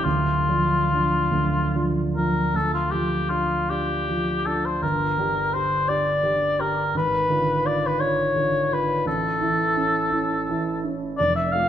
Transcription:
0.04 D1 D2 F4
0.48 F3 D4 F4
0.91 F3 D4 F4
1.31 D1 D2
1.74 F3 D4 F4
2.15 F3 D4 F4 A#4
2.54 D2 A4
2.74 F4
2.91 F3 F4 G4
3.30 D4 F4
3.70 D4 F4 G4
4.09 F3 F4
4.46 D4 F4 A4
4.65 C5
4.83 G1 A#4
5.18 D3 G4
5.54 D4 G4 C5
5.88 D4 G4 D5
6.23 D3 G4
6.59 D4 G4 A#4
6.95 G#1 B4
7.29 D3 F4
7.64 D4 F4 D5
7.86 B4
8.00 D4 F4 C#5
8.36 D3 F4
8.70 D4 F4 B4
9.06 A1 A4
9.41 E3 E4
9.76 C#4 E4
10.12 C#4 E4
10.49 E3 E4
10.84 C#4 E4
11.18 F1 D5
11.36 E5
11.52 A3 F4 F5

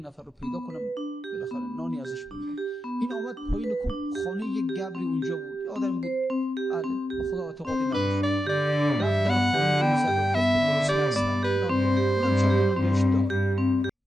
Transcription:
0.43 B3
0.70 B4
0.97 D4
1.24 G4
1.51 B3
2.05 G4
2.31 D4
2.58 G4
2.84 B3
3.11 G4
3.37 D4
3.64 B4
3.89 D4
4.15 G4
4.42 C4
4.69 G4
4.95 C4
5.22 G4
5.76 C4
6.03 C5
6.30 C4
6.57 G4
6.84 C4
7.10 G4
7.65 C4 C5
7.92 G2 D4 B4
8.23 D5
8.47 D3 G4 D5
8.73 D4
9.00 G2 G4 E5
9.27 B3 F#5
9.54 D3 G4
9.81 B3 G5
10.08 G2 G4
10.34 B3 E5
10.63 D3
10.88 G4 D5
11.16 G2 B3 D5
11.43 G4 B4
11.69 G2 C4 C5
11.97 G4
12.23 G2 C4
12.50 G4
12.76 G2 C4
13.30 G2 G4
13.58 C4
13.84 G2 G4

